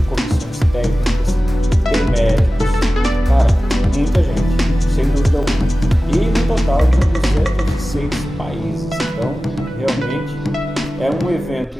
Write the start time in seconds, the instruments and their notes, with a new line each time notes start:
Already playing: sub bass E1, ambient pad D3 D4 E4 B4, felt piano D3
0.18 snare
0.31 kick, low bongo
0.40 shaker
0.53 shaker
0.62 sub bass E1, ambient pad B3 B4, kick
0.84 low bongo, shaker
1.06 snare
1.27 felt piano F#3, shaker
1.63 shaker
1.70 felt piano G3, kick, shaker
1.86 synth pluck E5
1.94 synth pluck B4, snare
2.07 sub bass E1, low bongo
2.16 shaker
2.29 low bongo, shaker
2.38 kick
2.60 synth pluck A4, low bongo, shaker
2.74 synth pluck A4
2.82 snare
2.96 felt piano B3, synth pluck A4
3.05 synth pluck D5, snare, shaker
3.27 sub bass B1
3.40 low bongo, shaker
3.48 sub bass E1, felt piano G3, kick, shaker
3.71 snare
3.84 kick, low bongo
3.93 shaker
4.06 shaker
4.15 sub bass E1, kick
4.30 felt piano E3
4.37 low bongo, shaker
4.59 snare
4.68 felt piano D3
4.81 shaker
5.17 shaker
5.25 kick, shaker
5.47 snare
5.60 sub bass E1, low bongo
5.69 shaker
5.82 low bongo, shaker
5.91 kick
6.02 felt piano E3
6.13 low bongo, shaker
6.35 snare
6.57 snare, shaker
6.79 sub bass B1, cross-stick
6.93 cross-stick, low bongo, shaker
6.98 felt piano F#3
7.02 sub bass G1, kick, cross-stick, shaker
7.15 cross-stick, shaker
7.24 cross-stick, snare
7.37 kick, low bongo
7.46 cross-stick, shaker
7.59 cross-stick, shaker
7.68 ambient pad G3 D4 E4 B4, impact, low bongo
7.93 felt piano D3
8.12 snare
8.59 felt piano E3
8.91 synth pluck E5
9.00 synth pluck B4, snare
9.22 low bongo
9.44 low bongo
9.57 low bongo
9.88 snare
9.97 felt piano D3
10.01 synth pluck B4
10.10 synth pluck B4
10.46 low bongo
10.54 synth pluck E5
10.76 snare
11.12 low bongo
11.21 ambient pad F#4, low bongo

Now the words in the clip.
comissões técnicas, tem médicos, cara, muita gente, sem dúvida alguma. E no total de 206 países. Então, realmente é um evento